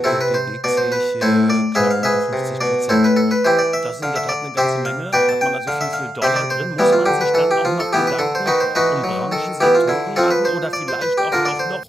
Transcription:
<<
  \new Staff \with { instrumentName = "Harpsichord" } { \time 3/4 \key a \minor \tempo 4 = 107 <c' e' a'>16 b'16 c''8 d''16 c''16 b'8 <e' a' c''>8 d''8 | <gis' b' e''>16 f''16 <gis' b' e''>4 d''8 <e' a' c''>16 b'16 a'16 b'16 | <e' g' c''>16 d''16 e''8 f''16 e''16 d''8 <g' c'' e''>8 f''8 | <b' d'' g''>16 a''16 g''8 f''16 e''16 f''8 <g' c'' e''>16 d''16 c''8 |
<g b e'>16 f'16 g'16 b'16 a'16 g'16 f'16 a'16 <b e' g'>16 b'16 a'16 c''16 | <dis' fis' b'>16 c''16 <dis' fis' b'>4 a'8 <b e' g'>16 f'16 e'8 | <c' f' a'>16 b'16 c''8 d''16 c''16 b'16 g'16 <d' f' bes'>16 d''16 c''8 | }
  \new Staff \with { instrumentName = "Harpsichord" } { \clef bass \time 3/4 \key a \minor c4 b,4 a,4 | gis,4 c8 b,8 a,4 | e4 d4 c4 | b,4 d4 c4 |
e8 d8 e8 f8 e8 d8 | dis8 e8 fis8 dis8 e8 d8 | f2 d4 | }
>>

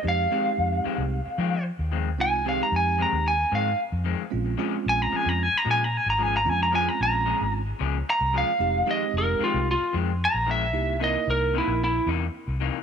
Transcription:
<<
  \new Staff \with { instrumentName = "Lead electric guitar" } { \time 4/4 \key f \minor \tempo 4 = 112 f''2. r4 | aes''8 f''16 bes''16 aes''8 bes''8 aes''8 f''8 r4 | r4 aes''16 bes''16 aes''16 bes''16 aes''16 bes''16 aes''16 bes''16 aes''16 bes''16 aes''16 bes''16 | aes''16 bes''16 aes''16 bes''16 bes''4 r4 bes''8 f''8~ |
f''8 ees''8 bes'8 f'8 f'8 r8 bes''8 e''8~ | e''8 dis''8 bes'8 e'8 e'8 r4. | }
  \new Staff \with { instrumentName = "Tine electric piano" } { \time 4/4 \key f \minor <aes c' ees' g'>8 <aes c' ees' g'>4. r2 | <aes c' ees' f'>8 <aes c' ees' g'>4. r2 | <aes c' des' f'>8 <aes c' des' f'>4. r2 | <aes c' des' f'>8 <aes c' des' f'>4. r2 |
<aes c' ees' g'>8 <aes c' ees' g'>4. r2 | <bes dis' e' g'>8 <bes dis' e' bes'>4. r2 | }
  \new Staff \with { instrumentName = "Clean electric guitar" } { \clef bass \time 4/4 \key f \minor r8 <f, ees aes c'>8 r8 <f, ees aes c'>8 r8 <f, ees aes c'>8 r8 <f, ees aes c'>8 | r8 <f, ees aes c'>8 r8 <f, ees aes c'>8 r8 <f, ees aes c'>8 r8 <f, ees aes c'>8 | r8 <bes, f aes des'>8 r8 <bes, f aes des'>8 r8 <bes, f aes des'>8 r8 <bes, f aes des'>8 | r8 <bes, f aes des'>8 r8 <bes, f aes des'>8 r8 <bes, f aes des'>8 r8 <bes, f aes des'>8 |
r8 <f, ees aes c'>8 r8 <f, ees aes c'>8 r8 <f, ees aes c'>8 r8 <f, ees aes c'>8 | r8 <c e bes dis'>8 r8 <c e bes dis'>8 r8 <c e bes dis'>8 r8 <c e bes dis'>8 | }
  \new Staff \with { instrumentName = "Fingered electric bass" } { \clef bass \time 4/4 \key f \minor f,8 r8 f,8 r16 c,8 r16 f8. ees,8. | c,4 f,8. ees,8. aes,8 r16 f,8 r16 | bes,,8 r8 bes,,8 r16 f,8 r16 bes,8. aes,,8. | f,4 bes,,8. aes,,8. des,8 r16 c,8 r16 |
f,,8 r8 f,,8 r16 c,8 r16 f,8. bes,,8. | c,4 c,8. bes,,8. e,8 r16 c,8 r16 | }
>>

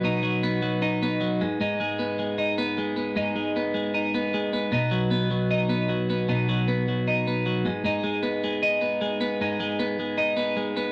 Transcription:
\new Staff \with { instrumentName = "Clean electric guitar" } { \time 4/4 \key gis \minor \tempo 4 = 154 <b, fis b dis'>8 fis8 b8 fis8 dis'8 b8 fis8 gis,8 | <gis, dis'>8 gis8 b8 gis8 dis'8 b8 gis8 b8 | <gis, dis'>8 gis8 b8 gis8 dis'8 b8 gis8 b8 | <b, dis'>8 fis8 b8 fis8 dis'8 b8 fis8 b8 |
<b, dis'>8 fis8 b8 fis8 dis'8 b8 fis8 gis,8 | <gis, dis'>8 gis8 b8 gis8 dis'8 b8 gis8 b8 | <gis, dis'>8 gis8 b8 gis8 dis'8 b8 gis8 b8 | }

